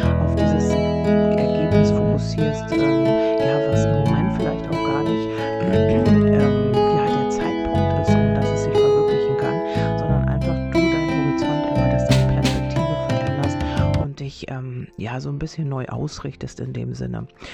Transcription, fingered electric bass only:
X:1
M:6/8
L:1/8
Q:3/8=60
K:E
V:1 name="Fingered electric bass" clef=bass
E,,,4- E,,, G,,, | A,,,4- A,,, G,,, | A,,,4- A,,, F,,, | G,,,4- G,,, F,,, |
G,,,4- G,,, A,,, | =C,,4- C,, B,,, | =C,,4- C,, =G,,, |]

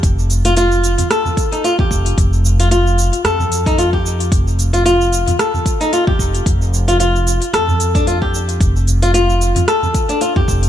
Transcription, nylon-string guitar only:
X:1
M:4/4
L:1/16
Q:"Swing 16ths" 1/4=112
K:Fmix
V:1 name="Nylon-string guitar"
G z2 F F4 A3 E F G3- | G z2 F F4 A3 E F G3- | G z2 F F4 A3 E F G3 | z3 F F4 A3 D F G3- |
G z2 F F4 A3 D F G3 |]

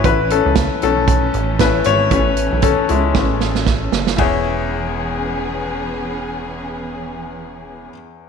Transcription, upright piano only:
X:1
M:4/4
L:1/8
Q:"Swing 16ths" 1/4=116
K:E
V:1 name="Upright piano"
[EB] [CA]2 A3 [EB] [Ec]- | [Ec]2 [CA] [G,E]3 z2 | [EGc]8- | [EGc]8 |]
V:2 name="Upright piano"
z3 [E,A,C]3 [E,A,C] z | [E,A,C]3 z [E,A,C] z3 | E,,8- | E,,8 |]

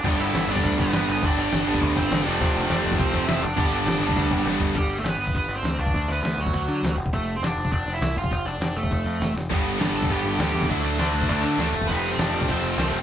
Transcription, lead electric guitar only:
X:1
M:4/4
L:1/16
Q:1/4=202
K:Gmix
V:1 name="Lead electric guitar"
[Dd]2 [Ee]4 [Dd]4 [B,B]4 [B,B]2 | [Dd]8 z2 [Cc]4 [Dd]2- | [Dd]4 [Dd]4 [Cc]4 [Ee]2 [Dd]2- | [Dd]12 z4 |
[G,G]3 [A,A] [B,B]4 [B,B]3 [Cc]3 [Dd]2- | [Dd]2 [B,B]4 [^F,^F]8 z2 | [A,A]3 [Cc] [Dd]4 [Dd]3 [Ee]3 [Ff]2- | [Ff]2 [Dd]4 [A,A]8 z2 |
z6 [Aa]2 [Gg]4 [Gg]4 | [Ee]2 [Dd]12 z2 | [B,B]3 [Cc] [Dd]4 [Cc]8 |]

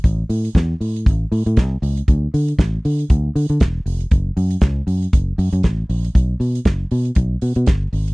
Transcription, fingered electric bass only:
X:1
M:4/4
L:1/16
Q:"Swing 16ths" 1/4=118
K:Bm
V:1 name="Fingered electric bass" clef=bass
A,,,2 A,,2 E,,2 A,,2 A,,,2 A,, A,, =C,,2 ^C,,2 | D,,2 D,2 A,,,2 D,2 D,,2 D, D, E,,,2 =F,,,2 | F,,,2 F,,2 C,,2 F,,2 F,,,2 F,, F,, A,,,2 _B,,,2 | B,,,2 B,,2 F,,,2 B,,2 B,,,2 B,, B,, G,,,2 ^G,,,2 |]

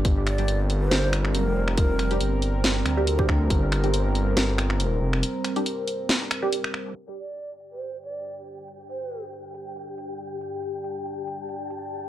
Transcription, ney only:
X:1
M:4/4
L:1/16
Q:"Swing 16ths" 1/4=139
K:Gm
V:1 name="Ney"
z2 d3 z2 c3 z2 B3 z | B3 z12 z | z16 | z16 |
z2 d3 z2 c3 d3 z3 | z2 c3 z8 z3 | z16 |]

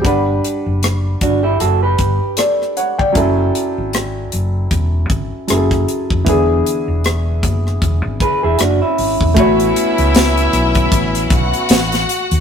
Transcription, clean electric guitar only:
X:1
M:4/4
L:1/16
Q:"Swing 16ths" 1/4=77
K:A
V:1 name="Clean electric guitar"
z6 [DF] [E=G] [FA] [GB]6 z | z16 | z8 z2 [GB] [EG] [DF] [CE]3 | z16 |]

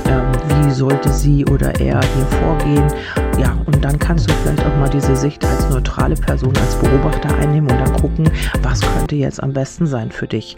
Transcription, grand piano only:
X:1
M:4/4
L:1/16
Q:"Swing 16ths" 1/4=106
K:Em
V:1 name="Grand piano"
[B,DEG]3 [B,DEG] z2 [B,DEG]2 z6 [B,DEG]2 | [A,CDG]3 [A,CDG] z2 [A,CDG]2 z6 [A,CDG]2 | [B,DEG]3 [B,DEG] z2 [B,DEG]2 z6 [B,DEG]2 | [A,CDG]3 [A,CDG] z2 [A,CDG]2 z6 [A,CDG]2 |]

